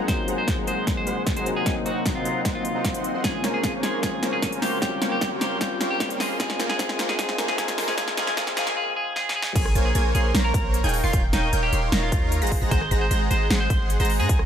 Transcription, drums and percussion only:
0.08 kick, snare, closed hi-hat
0.28 closed hi-hat
0.48 kick, snare, closed hi-hat
0.67 closed hi-hat
0.87 kick, snare, closed hi-hat
1.07 closed hi-hat
1.27 kick, snare, closed hi-hat
1.37 closed hi-hat
1.46 closed hi-hat
1.66 kick, snare, closed hi-hat
1.86 closed hi-hat
2.06 kick, snare, closed hi-hat
2.25 closed hi-hat
2.45 kick, snare, closed hi-hat
2.65 closed hi-hat
2.85 kick, snare, closed hi-hat
2.94 closed hi-hat
3.04 closed hi-hat
3.24 kick, snare, closed hi-hat
3.44 snare, closed hi-hat
3.63 kick, snare, closed hi-hat
3.83 snare, closed hi-hat
4.03 kick, snare, closed hi-hat
4.23 snare, closed hi-hat
4.42 kick, snare, closed hi-hat
4.53 closed hi-hat
4.62 snare, open hi-hat
4.82 kick, snare, closed hi-hat
5.02 snare, closed hi-hat
5.21 kick, snare, closed hi-hat
5.41 snare, closed hi-hat
5.61 kick, snare, closed hi-hat
5.81 snare, closed hi-hat
6.00 kick, snare, closed hi-hat
6.10 closed hi-hat
6.20 snare, open hi-hat
6.40 kick, snare, closed hi-hat
6.50 snare
6.60 snare, closed hi-hat
6.69 snare
6.79 kick, snare, closed hi-hat
6.89 snare
6.99 snare, closed hi-hat
7.09 snare
7.19 kick, snare, closed hi-hat
7.29 snare
7.38 snare, closed hi-hat
7.48 snare
7.58 kick, snare, closed hi-hat
7.68 snare, closed hi-hat
7.78 snare, open hi-hat
7.88 snare
7.98 kick, snare, closed hi-hat
8.08 snare
8.17 snare, closed hi-hat
8.27 snare
8.37 kick, snare, closed hi-hat
8.47 snare
8.57 snare, closed hi-hat
8.67 snare
9.16 snare
9.29 snare
9.42 snare
9.56 kick, closed hi-hat, crash
9.66 cross-stick
9.75 closed hi-hat
9.95 closed hi-hat
10.15 closed hi-hat
10.35 snare, closed hi-hat
10.54 kick, closed hi-hat
10.74 closed hi-hat
10.84 closed hi-hat
10.89 closed hi-hat
10.94 open hi-hat
11.13 kick, closed hi-hat
11.33 snare, closed hi-hat
11.53 closed hi-hat
11.73 closed hi-hat
11.92 snare, closed hi-hat
12.12 kick, closed hi-hat
12.32 closed hi-hat
12.42 closed hi-hat
12.47 closed hi-hat
12.52 kick, open hi-hat
12.71 kick, closed hi-hat
12.81 cross-stick
12.91 closed hi-hat
13.11 closed hi-hat
13.31 closed hi-hat
13.50 snare, closed hi-hat
13.70 kick, closed hi-hat
13.90 closed hi-hat
14.00 closed hi-hat
14.05 closed hi-hat
14.10 open hi-hat
14.29 kick, closed hi-hat
14.39 cross-stick

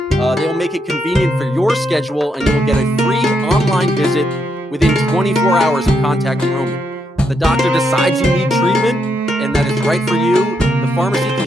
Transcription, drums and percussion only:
0.11 darbuka dum
0.37 darbuka tek
0.90 darbuka tek
1.03 darbuka ka
1.16 darbuka dum
1.43 darbuka ka
1.55 darbuka ka
1.69 darbuka tek
1.95 darbuka tek
2.09 darbuka ka
2.21 darbuka tek
2.34 darbuka ka
2.47 riq, darbuka dum
2.73 riq, darbuka tek
3.25 riq, darbuka tek
3.38 riq, darbuka ka
3.51 riq, darbuka dum
3.77 darbuka ka
3.91 riq, darbuka ka
4.04 riq, darbuka tek
4.30 riq, darbuka ka
4.57 darbuka ka
4.81 riq, darbuka dum
5.08 riq, darbuka tek
5.60 riq, darbuka tek
5.74 riq, darbuka ka
5.86 riq, darbuka dum
6.14 darbuka ka
6.27 riq, darbuka ka
6.40 riq, darbuka tek
6.66 riq, darbuka ka
6.92 darbuka ka
7.18 riq, darbuka dum
7.44 riq, darbuka tek
7.98 riq, darbuka tek
8.12 riq
8.24 riq, darbuka dum
8.63 riq, darbuka ka
8.76 riq, darbuka tek
9.03 riq, darbuka ka
9.29 darbuka ka
9.54 riq, darbuka dum
9.80 riq, darbuka tek
10.34 riq, darbuka tek
10.48 darbuka ka
10.61 riq, darbuka dum
10.87 riq, darbuka ka
11.01 riq, darbuka ka
11.14 riq, darbuka tek
11.40 riq, darbuka tek

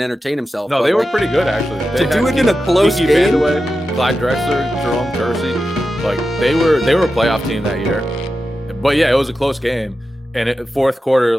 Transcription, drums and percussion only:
1.18 high bongo, high conga, high timbale, long guiro, claves
1.39 high conga
1.60 high bongo, high conga, high timbale, low timbale, short guiro
1.80 high bongo, high timbale, short guiro, claves
2.02 high bongo, high conga, long guiro
2.22 high bongo, high conga, high timbale
2.42 high bongo, low bongo, high conga, high timbale, low timbale, short guiro, claves
2.64 short guiro
2.84 high bongo, high conga, high timbale, long guiro
3.05 high conga
3.25 high bongo, high conga, high timbale, low timbale, short guiro, claves
3.47 high bongo, high conga, short guiro
3.67 high bongo, high conga, high timbale, long guiro
3.88 high bongo, high conga, high timbale, claves
4.09 high bongo, low bongo, high conga, low timbale, short guiro
4.30 high conga, high timbale, short guiro
4.51 high bongo, high timbale, long guiro, claves
4.71 high conga
4.92 high bongo, high conga, high timbale, low timbale, short guiro
5.14 high bongo, high timbale, short guiro, claves
5.34 high bongo, high conga, long guiro
5.55 high bongo, high conga, high timbale
5.76 high bongo, low bongo, high conga, high timbale, low timbale, short guiro, claves
5.98 high conga, short guiro
6.19 high bongo, high conga, high timbale, long guiro
6.40 high conga
6.60 high bongo, high conga, high timbale, low timbale, short guiro, claves
6.81 high bongo, high conga, short guiro
7.02 high bongo, high conga, high timbale, long guiro
7.22 high bongo, high conga, high timbale, claves
7.43 high bongo, low bongo, high conga, high timbale, short guiro
7.64 low conga, low timbale, short guiro
7.85 low bongo, low conga, low timbale, long guiro, claves

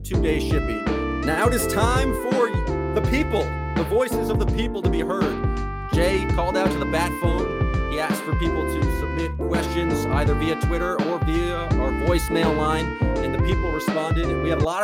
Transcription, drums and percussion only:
0.14 kick, closed hi-hat
0.51 kick, closed hi-hat
0.87 snare, closed hi-hat
1.23 closed hi-hat
1.45 kick
1.60 closed hi-hat
1.82 kick
1.95 kick, closed hi-hat
2.32 snare, closed hi-hat
2.54 kick
2.67 closed hi-hat
3.04 kick, closed hi-hat
3.40 closed hi-hat
3.76 snare, closed hi-hat
4.12 closed hi-hat
4.35 kick
4.48 kick, closed hi-hat
4.84 kick, closed hi-hat
5.21 snare, closed hi-hat
5.44 kick
5.57 closed hi-hat
5.93 kick, closed hi-hat
6.29 kick, closed hi-hat
6.66 snare, closed hi-hat
7.01 closed hi-hat
7.24 kick
7.38 closed hi-hat
7.61 kick
7.74 kick, closed hi-hat
8.10 snare, closed hi-hat
8.33 kick
8.45 closed hi-hat
8.82 kick, closed hi-hat
9.19 closed hi-hat
9.54 snare, closed hi-hat
9.90 closed hi-hat
10.13 kick
10.26 kick, closed hi-hat
10.63 kick, closed hi-hat
10.99 snare, closed hi-hat
11.22 kick
11.34 closed hi-hat
11.71 kick, closed hi-hat
12.07 kick, closed hi-hat
12.43 snare, closed hi-hat
12.79 closed hi-hat
13.02 kick
13.16 closed hi-hat
13.39 kick
13.52 kick, closed hi-hat
13.88 snare, closed hi-hat
14.11 kick
14.23 closed hi-hat
14.60 kick, closed hi-hat

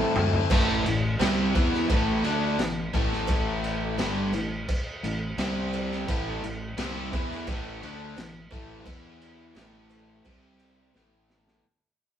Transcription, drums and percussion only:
0.16 mid tom
0.33 floor tom
0.50 kick, crash, cowbell
0.86 crash
1.19 snare, cowbell, crash
1.55 kick, cowbell, crash
1.74 snare
1.90 kick, cowbell, crash
2.24 crash
2.59 snare, cowbell, crash
2.94 kick, cowbell, crash
3.12 snare
3.27 kick, cowbell, crash
3.64 crash
3.98 snare, cowbell, crash
4.33 cowbell, crash
4.68 kick, cowbell, crash
5.04 crash
5.38 snare, cowbell, crash
5.73 cowbell, crash
5.92 snare
6.08 kick, cowbell, crash
6.44 crash
6.78 snare, cowbell, crash
7.13 kick, cowbell, crash
7.31 snare
7.47 kick, cowbell, crash
7.83 crash
8.17 snare, cowbell, crash
8.51 kick, cowbell, crash
8.86 kick, cowbell, crash
9.21 crash
9.55 snare, cowbell, crash
9.90 cowbell, crash
10.25 kick, cowbell, crash
10.59 crash
10.94 snare, cowbell
11.30 snare
11.48 snare

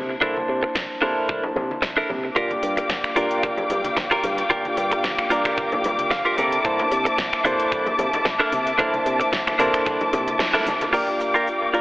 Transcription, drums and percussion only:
0.22 kick
0.37 high conga
0.75 kick, snare
1.29 kick
1.43 low conga
1.56 low conga
1.71 high conga
1.83 kick, snare
2.10 high conga, low conga
2.36 kick, closed hi-hat, shaker
2.50 closed hi-hat, muted conga, high conga
2.63 open hi-hat, shaker
2.77 closed hi-hat, muted conga, shaker
2.89 kick, snare, closed hi-hat, shaker
3.04 finger snap, closed hi-hat
3.16 open hi-hat, muted conga, shaker
3.31 closed hi-hat, shaker
3.43 kick, closed hi-hat, muted conga, shaker
3.57 closed hi-hat, low conga
3.70 open hi-hat, low conga, shaker
3.84 closed hi-hat, muted conga, high conga, shaker
3.97 kick, snare, closed hi-hat, shaker
4.11 finger snap, closed hi-hat, muted conga
4.24 open hi-hat, high conga, low conga, shaker
4.38 closed hi-hat, shaker
4.50 kick, closed hi-hat, muted conga, shaker
4.65 closed hi-hat, high conga
4.77 open hi-hat, muted conga, shaker
4.92 closed hi-hat, shaker
5.04 kick, snare, closed hi-hat, shaker
5.19 finger snap, closed hi-hat, muted conga
5.31 open hi-hat, shaker
5.45 finger snap, closed hi-hat, muted conga, shaker
5.58 kick, closed hi-hat, shaker
5.72 closed hi-hat, low conga
5.84 open hi-hat, muted conga, low conga, shaker
5.99 closed hi-hat, high conga, shaker
6.11 kick, snare, closed hi-hat, muted conga, shaker
6.26 closed hi-hat
6.38 open hi-hat, high conga, low conga, shaker
6.52 closed hi-hat, muted conga, shaker
6.65 kick, closed hi-hat, shaker
6.79 closed hi-hat, muted conga, high conga
6.92 open hi-hat, shaker
7.06 closed hi-hat, shaker
7.18 kick, snare, closed hi-hat, muted conga, shaker
7.33 finger snap, closed hi-hat
7.45 open hi-hat, muted conga, shaker
7.60 closed hi-hat, shaker
7.72 kick, closed hi-hat, shaker
7.86 closed hi-hat, muted conga, low conga
7.99 open hi-hat, low conga, shaker
8.13 closed hi-hat, muted conga, high conga, shaker
8.25 kick, snare, closed hi-hat, shaker
8.40 finger snap, closed hi-hat
8.52 open hi-hat, muted conga, high conga, low conga, shaker
8.67 closed hi-hat, shaker
8.79 kick, closed hi-hat, muted conga, shaker
8.94 closed hi-hat, high conga
9.06 open hi-hat, shaker
9.21 closed hi-hat, muted conga, shaker
9.33 kick, snare, closed hi-hat, shaker
9.47 finger snap, closed hi-hat, muted conga, high conga
9.59 open hi-hat, shaker
9.74 finger snap, closed hi-hat, shaker
9.86 kick, closed hi-hat, muted conga, shaker
10.01 closed hi-hat, low conga
10.13 open hi-hat, muted conga, low conga, shaker
10.28 closed hi-hat, high conga, shaker
10.40 snare, closed hi-hat, shaker
10.54 closed hi-hat, muted conga
10.67 open hi-hat, high conga, low conga, shaker
10.81 closed hi-hat, muted conga, shaker
10.94 crash, cabasa
11.21 cabasa
11.35 cabasa
11.47 cabasa
11.74 cabasa

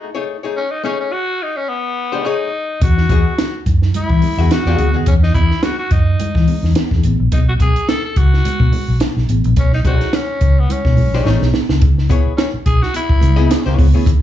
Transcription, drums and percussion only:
2.82 kick, closed hi-hat, muted conga
2.97 snare
3.09 kick, closed hi-hat, muted conga
3.38 snare, closed hi-hat, high conga
3.66 kick, closed hi-hat
3.82 snare
3.94 closed hi-hat, low conga
4.10 kick
4.22 open hi-hat, muted conga, low conga
4.51 snare, closed hi-hat, high conga
4.66 snare, high conga
4.78 closed hi-hat, high conga
5.06 kick, closed hi-hat, muted conga
5.23 snare
5.34 kick, closed hi-hat, muted conga
5.51 snare
5.63 snare, closed hi-hat, high conga
5.91 kick, closed hi-hat
6.20 closed hi-hat, low conga
6.35 kick, snare
6.48 open hi-hat, muted conga, low conga
6.64 snare
6.75 snare, closed hi-hat, high conga
6.91 kick, snare, high conga
7.03 closed hi-hat, high conga
7.32 kick, closed hi-hat, muted conga
7.60 kick, closed hi-hat, muted conga
7.76 closed hi-hat
7.89 snare, closed hi-hat, high conga
8.16 kick, closed hi-hat
8.33 snare
8.45 closed hi-hat, muted conga, low conga
8.60 kick
8.72 open hi-hat, muted conga, low conga
9.00 snare, closed hi-hat, high conga
9.17 snare, high conga
9.29 closed hi-hat, high conga
9.44 closed hi-hat
9.56 kick, closed hi-hat, muted conga
9.73 snare
9.85 kick, closed hi-hat, muted conga
10.01 snare, closed hi-hat
10.13 snare, closed hi-hat, high conga
10.41 kick, closed hi-hat
10.70 closed hi-hat, low conga
10.85 kick, snare
10.97 open hi-hat, muted conga, low conga
11.14 snare
11.25 snare, high conga
11.42 snare, high conga
11.54 snare, high conga
11.69 snare
11.82 kick, closed hi-hat, muted conga
11.98 snare
12.09 kick, closed hi-hat, muted conga
12.38 snare, closed hi-hat, high conga
12.66 kick, closed hi-hat
12.82 snare
12.94 closed hi-hat, muted conga
13.09 kick
13.21 closed hi-hat, muted conga, low conga
13.50 snare, closed hi-hat, high conga
13.67 snare
13.79 kick, open hi-hat, high conga
14.06 kick, closed hi-hat, muted conga

